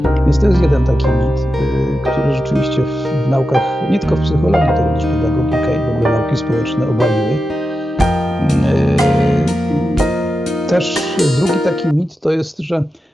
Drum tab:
HH |--------|--------|xxxxxxxx|
SD |--------|--------|--r---r-|
BD |--------|--------|o---o---|